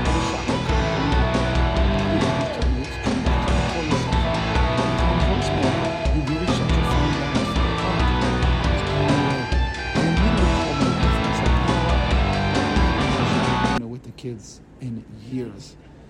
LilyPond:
<<
  \new Staff \with { instrumentName = "Lead electric guitar" } { \time 4/4 \key e \minor \tempo 4 = 139 r4 \tuplet 3/2 { b'8 a'8 e'8 b'8 a'8 e'8 } e'4~ | e'2 r2 | r4 \tuplet 3/2 { b'8 a'8 e'8 b'8 a'8 e'8 } e'4~ | e'2 r8 e''8 d''4 |
b'8 d''4. e''8 b'8 r8 b'8 | d''8 e''8 g''4 a''8 g''8 g''8 e''8 | e''2 r4 b'8 d''8 | e''8 g''4. d''8 e''8 fis''4 | }
  \new Staff \with { instrumentName = "Overdriven electric guitar" } { \clef bass \time 4/4 \key e \minor <e, b, e>8 r8 <e, b,>8 <a, e a>4 <b, fis b>4 <e, b, e>8 | <g, d g>4 <e, b, e>8 r4. <e, b,>8 <e, b, e>8 | <e, b, e>8 r8 <e, b,>8 <a, e a>4 <b, fis b>4 <e, b, e>8 | <g, d g>4 <e, b, e>8 r4. <e, b,>8 <e, b, e>8 |
<e, b, e>8 r8 <e, b,>8 <a, e a>4 <b, fis b>4 <e, b, e>8 | <g, d g>4 <e, b, e>8 r4. <e, b,>8 <e, b, e>8 | <e, b, e>8 r8 <e, b,>8 <a, e a>4 <b, fis b>4 <e, b, e>8 | <g, d g>4 <d a d'>8 <e, b, e>8 <g, d g>8 <e, b, e>8 <b, fis b>4 | }
  \new Staff \with { instrumentName = "Picked electric bass" } { \clef bass \time 4/4 \key e \minor e,,8 r8 e,,8 a,,4 b,,4 e,,8 | g,,4 e,,8 r4. e,,8 e,,8 | e,,8 r8 e,,8 a,,4 b,,4 e,,8 | g,,4 e,,8 r4. e,,8 e,,8 |
e,,8 r8 e,,8 a,,4 b,,4 e,,8 | g,,4 e,,8 r4. e,,8 e,,8 | e,,8 r8 e,,8 a,,4 b,,4 e,,8 | g,,4 d,8 e,,8 g,,8 e,,8 b,,4 | }
  \new DrumStaff \with { instrumentName = "Drums" } \drummode { \time 4/4 <cymc bd>8 cymr8 <cymr sn>8 <cymc bd>8 r8 <bd cymr>8 <cymr sn>8 <bd cymr>8 | <bd cymr>8 cymr8 <cymr sn>8 cymr8 <bd cymr>8 cymr8 <cymr sn>8 <bd cymr>8 | <cymc bd>8 cymr8 <cymr sn>8 <bd cymr>8 cymr8 <bd cymr>8 <cymr sn>8 <bd cymr>8 | <bd cymr>8 cymr8 <cymr sn>8 cymr8 <bd cymr>8 cymr8 <cymr sn>8 <bd cymr>8 |
<cymc bd>8 cymr8 <cymr sn>8 <bd cymr>8 cymr8 <bd cymr>8 <cymr sn>8 <bd cymr>8 | <bd cymr>8 cymr8 <cymr sn>8 cymr8 <bd cymr>8 cymr8 <cymr sn>8 <bd cymr>8 | <cymc bd>8 cymr8 <cymr sn>8 <bd cymr>8 cymr8 <bd cymr>8 <cymr sn>8 <bd cymr>8 | <bd cymr>8 cymr8 <cymr sn>8 <bd cymr>8 sn16 sn8 sn16 sn8 sn8 | }
>>